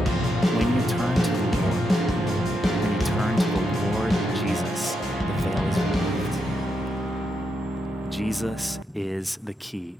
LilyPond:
<<
  \new Staff \with { instrumentName = "Overdriven electric guitar" } { \time 4/4 \key c \minor \tempo 4 = 163 <bes, f bes c' f'>8 <bes c' f'>8 <bes, f bes c' f'>8 <bes c' f'>4. <f bes c' f'>8 <bes c' f'>8 | <bes, f bes c' f'>8 <bes c' f'>8 <bes, f bes c' f'>8 <bes c' f'>4. <f bes c' f'>8 <bes c' f'>8 | <des f aes des' f'>8 <aes des' f'>8 <des f aes des' f'>8 <aes des' f'>4. <f aes des' f'>8 <aes des' f'>8 | <des f aes des' f'>8 <aes des' f'>8 <des f aes des' f'>8 <aes des' f'>4. <f aes des' f'>8 <aes des' f'>8 |
<c g c' ees' g'>1~ | <c g c' ees' g'>1 | }
  \new Staff \with { instrumentName = "Overdriven electric guitar" } { \time 4/4 \key c \minor <bes, f bes c' f'>8 <bes c' f'>8 <f bes c' f'>8 <bes, f bes c' f'>8 <f bes c' f'>8 <bes c' f'>8 <bes, f bes c' f'>8 <bes c' f'>8 | <bes, f bes c' f'>8 <bes c' f'>8 <f bes c' f'>8 <bes, f bes c' f'>8 <f bes c' f'>8 <bes c' f'>8 <bes, f bes c' f'>8 <bes c' f'>8 | <des f aes des' f'>8 <aes des' f'>8 <f aes des' f'>8 <des f aes des' f'>8 <f aes des' f'>8 <aes des' f'>8 <des f aes des' f'>8 <aes des' f'>8 | <des f aes des' f'>8 <aes des' f'>8 <f aes des' f'>8 <des f aes des' f'>8 <f aes des' f'>8 <aes des' f'>8 <des f aes des' f'>8 <aes des' f'>8 |
<c ees g ees' g'>1~ | <c ees g ees' g'>1 | }
  \new Staff \with { instrumentName = "Fingered electric bass" } { \clef bass \time 4/4 \key c \minor bes,,8 r4 bes,,8 r8 bes,,8. bes,8 r16 | d,8 r4 g,,4 c,16 r16 bes,,8 bes,,16 r16 | des,8 r4 des,8 r8 des,8. des8 r16 | f,8 r4 c,4 f,16 r16 ees,8 des,8 |
c,1~ | c,1 | }
  \new DrumStaff \with { instrumentName = "Drums" } \drummode { \time 4/4 <cymc bd>8 hh8 <hh sn>8 <hh bd>8 hh8 hh8 <hh bd sn>8 hh8 | <hh bd>8 hh8 <hh sn>8 <hh bd>8 hh8 hh8 <hh bd sn>8 hh8 | <hh bd>8 hh8 <hh sn>8 <hh bd>8 hh8 hh8 <hh bd sn>8 hh8 | hh8 hh8 hh8 hh8 bd8 bd8 bd8 sn8 |
<hho bd sn>4 r4 r4 r4 | r4 r4 r4 r4 | }
>>